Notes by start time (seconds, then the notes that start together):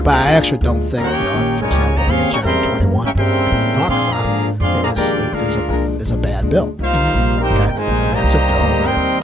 Already playing: C#2 A#2 G#3 D4 F4
0.12 F3 A#3 D4 G#4
0.24 C2 A#2 G#3 D4 F4
0.48 muted upright bass stroke
0.61 D2 A#2 G#3 D4 F4
0.97 D#2 D#3 G3 A#3 C#4 D#4 A#4
1.01 A#3 C#4 D#4 G4 A#4 C#5 G5
1.22 muted upright bass stroke
1.34 A#1 D#3 A#3 C#4 G4
1.59 A#2 C#3 G#3 D#4 A#4 C#5 G#5
1.70 C#2 D#3 G3 A#3 C#4 D#4 G4
1.95 C#3 G3 A#3 G4 C#5 D#5 A#5
2.07 D#2 D#3 A#3 C4 C#4 G4 G#4 C#5 F5 C6
2.31 G3 A#3 C#4 A#4 D#5 G5 C#6, muted upright bass stroke
2.41 E2 C#3 E3 G3 A#3 C4 C#4 E4 G4 A#4 E5 G5 C6
2.45 C#3 G3 A#4
2.80 F#2 E3 A#3 C#4 G4
3.03 G3 A#3 C#4 A#4 E5 G5 C#6, muted upright bass stroke
3.15 G2 C#3 E3 G3 A#3 C4 C#4 A#4 E5 G5 C6
3.19 G4
3.51 A2 E3 A#3 C#4 G4
3.87 A#2 F3 G#3 C4 D4 G#4 D5 F5 C6
4.11 D3 F3 A#3 G#4 D5 F5 A#5
4.24 G#2 A#2 F3 G#3 D4
4.60 F2 A#2 F3 G#3 C4 D4 G#4 D5 F5 C6
4.83 D3 F3 A#3 G#4 D5 F5 A#5
4.95 D#2 A#2 F3 G#3 D4 F4 G4 A#4 D5 G5
4.99 D4
5.32 D2 A#2 F3 G#3 D4 F4 G#4 A#4 F5
5.69 C2 A#2 F3 G#3 D4 F4 A#4
6.04 A#1 A#2 F3 G#3 D4
6.42 D2 A#2 F3 G#3 D4
6.77 C2 C3 G3 A#3 D#4
6.82 G3 A#3 D#4 F4 A#4 C5 F5
7.14 A#1 C3 G3 A#3 D#4
7.37 G3 A#3 C4 D#4 G4 A#4 C5
7.42 G5
7.50 G1 C3 G3 A#3 D#4
7.66 G5
7.75 A#2 D#3 G#3 D#4 A#4 C5 G#5, muted upright bass stroke
7.86 A#1 C3 G3 A#3 D#4
8.12 D#3 G3 A#3 G4 C5 D#5 A#5
8.22 C2 C3 G3 A#3 D#4
8.59 D2 C3 G3 A#3 D#4
8.82 D#3 G3 C4 D#4 A#4 D#5 G5 C6
8.96 D#2 C3 G3 A#3 D#4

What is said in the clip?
But I actually don't think, you know, like for example, the Agenda Twenty One bill that people talk about is is a is a bad bill. Mm-hmm. Okay, I mean, it's a bill that